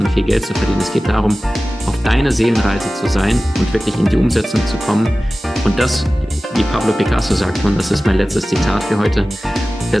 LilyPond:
<<
  \new Staff \with { instrumentName = "Clean electric guitar" } { \time 4/4 \key g \minor \tempo 4 = 120 <f' g' bes'>8 r16 <f' g' bes'>8. r8 <f' g' c''>16 r4. r16 | <d' g' bes'>8 r16 <d' g' bes'>8. r8 <d' g' bes'>16 r4. r16 | <ees' g' d''>8 r16 <ees' g' d''>8. r8 <ees' g' d''>16 r4 r16 <d' f' c''>8~ | <d' f' c''>8 r16 <d' f' c''>8. r8 <d' f' c''>16 r4. r16 |
<f' g' bes'>8 r16 <f' g' bes'>8. r8 <f' g' bes'>16 r4. r16 | }
  \new Staff \with { instrumentName = "Grand piano" } { \time 4/4 \key g \minor r4 <bes d' f' a'>8 <bes d' f' a'>16 r4 <bes d' f' a''>4~ <bes d' f' a''>16 | r4 <c' d' f' g'>8 <c' d' f' g'>2~ <c' d' f' g'>8 | r4 <bes d' f' g'>8 <bes d' f' g'>16 r4 <bes f' g' d''>8. r8 | r4 <c' d' f' a'>8 <c' d' f' a'>2~ <c' d' f' a'>8 |
r4 <bes d' f' a'>8 <bes d' f' a'>16 r4 <bes d' f' a''>4~ <bes d' f' a''>16 | }
  \new Staff \with { instrumentName = "Analog synth bass" } { \clef bass \time 4/4 \key g \minor r8 g,,16 r4 r16 g,16 g,16 r16 g,,16 r8 bes,,8~ | bes,,16 r16 bes,,16 r4. r16 g,,16 d,16 r8 bes,,16 bes,,16 | r8 ees,16 r4 r16 ees,,16 ees,,16 r16 ees,16 r8 d,8~ | d,16 r16 d,16 r4. r16 c,16 f,16 r8 d,16 d,16 |
r8 g,,16 r4 r16 g,16 g,16 r16 g,,16 r8 bes,,8 | }
  \new DrumStaff \with { instrumentName = "Drums" } \drummode { \time 4/4 bd8 hho8 <bd sn>8 hho8 bd8 hho8 <bd sn>8 hho8 | bd8 hho8 <bd sn>16 sn16 hho8 bd16 hho16 hho8 <bd sn>8 hho8 | bd8 hho8 <bd sn>8 hho8 bd8 hho8 <bd sn>8 hho16 ss16 | bd8 hho8 <bd sn>16 sn16 hho8 bd16 hho16 hho8 <bd sn>8 hho16 ss16 |
bd8 hho8 <bd sn>8 hho8 bd8 hho8 <bd sn>8 hho16 ss16 | }
>>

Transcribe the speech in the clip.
und viel Geld zu verdienen. Es geht darum, auf deiner Seelenreise zu sein und wirklich in die Umsetzung zu kommen. Und das, wie Pablo Picasso sagte, und das ist mein letztes Zitat für heute, der